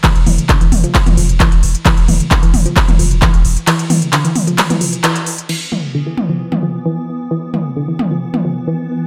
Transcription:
<<
  \new Staff \with { instrumentName = "Synth drone" } { \clef bass \time 4/4 \key c \major \tempo 4 = 132 r1 | r1 | r1 | <e b>1~ |
<e b>1 | }
  \new Staff \with { instrumentName = "Synth arpeggio sound" } { \clef bass \time 4/4 \key c \major e16 r16 e16 r16 d16 e16 r16 f16 r16 e16 f16 r16 e16 r8. | e16 r16 e16 r16 d16 e16 r16 f16 r16 e16 f16 r16 e16 r8. | e16 r16 e16 r16 d16 e16 r16 f16 r16 e16 f16 r16 e16 r8. | e16 r16 e16 r16 d16 e16 r16 f16 r16 e16 f16 r16 e16 r8. |
e16 r16 e16 r16 d16 e16 r16 f16 r16 e16 f16 r16 e16 r8. | }
  \new Staff \with { instrumentName = "Sub bass" } { \clef bass \time 4/4 \key c \major r16 e,,16 e,,16 r8 e,,16 e,,16 r8 e,,16 e,,16 e,,16 r16 e,,16 e,,16 r16 | r16 e,,16 e,,16 r8 e,,16 e,,16 r8 e,,16 e,,16 e,,16 r16 e,,16 e,,16 r16 | r1 | r1 |
r1 | }
  \new DrumStaff \with { instrumentName = "Drums" } \drummode { \time 4/4 <hc hh bd cymr>16 hh16 <hho toml>16 hh16 <hc hh bd cymr>16 hh16 <hho toml>16 hh16 <hc hh bd cymr>16 <hh toml>16 hho16 hh16 <hc hh bd cymr>16 hh16 hho16 hh16 | <hc hh bd cymr>16 hh16 <hho toml>16 hh16 <hc hh bd cymr>16 hh16 <hho toml>16 hh16 <hc hh bd cymr>16 <hh toml>16 hho16 hh16 <hc hh bd cymr>16 hh16 hho16 hh16 | <hc hh cymr>16 hh16 <hho toml>16 hh16 <hc hh cymr>16 hh16 <hho toml>16 hh16 <hc hh cymr toml>16 <hh toml>16 hho16 hh16 <hc hh cymr>16 hh16 hho16 hh16 | cymc8 toml8 r8 toml8 r16 toml8. r4 |
r8 toml8 r8 toml8 r16 toml8. r4 | }
>>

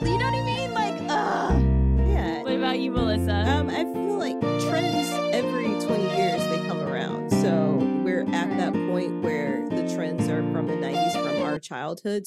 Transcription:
<<
  \new Staff \with { instrumentName = "Violin section" } { \time 3/4 \key f \major \tempo 4 = 124 bes''4 \tuplet 3/2 { f''4 e''8 } f''8. r16 | r2. | r2. | \key bes \major d''8 f''4 d''8 c''8 d''8 |
ees''8 f''8 ees''4 r4 | r2. | r2. | r4. f''8 d''8 c''8 | }
  \new Staff \with { instrumentName = "Nylon-string guitar" } { \time 3/4 \key f \major <bes, d f bes d' bes'>4 <f bes d' bes'>8 <f bes d' bes'>8 <f bes d' bes'>4 | <c g bes e' bes'>4 <g bes e' bes'>8 <bes e' bes'>8 <g bes e' bes'>4 | <f c' f' a'>4 <f c' f' a'>8 <c' f' a'>8 <f c' f' a'>8 <c' f' a'>8 | \key bes \major <bes, d f bes d' bes'>4 <f bes d' bes'>4 <f bes d' bes'>8 <f bes d' bes'>8 |
<ees ges bes ges' bes'>4 <ges bes ges' bes'>4 <ges bes ges' bes'>8 <bes ges' bes'>8 | <c ees g c' d' g'>4 <g c' d' g'>4 <g c' d' g'>8 <g c' d' g'>8 | <f bes d' bes'>4 <f bes d' bes'>8 <bes d' bes'>8 <f c' ees' a'>4 | <bes, d f bes d' bes'>4 <f bes d' bes'>4 <f bes d' bes'>8 <f bes d' bes'>8 | }
  \new Staff \with { instrumentName = "Upright bass" } { \clef bass \time 3/4 \key f \major bes,,2 r4 | c,2 r4 | f,2 r4 | \key bes \major r2. |
r2. | r2. | r2. | r2. | }
>>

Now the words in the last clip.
You know what I mean? Like, ugh. Yeah. what about you, Melisa? Um, I feel like trends every 20 years they come around. So we're at Right. that point where the trends are from the 90s from our childhood.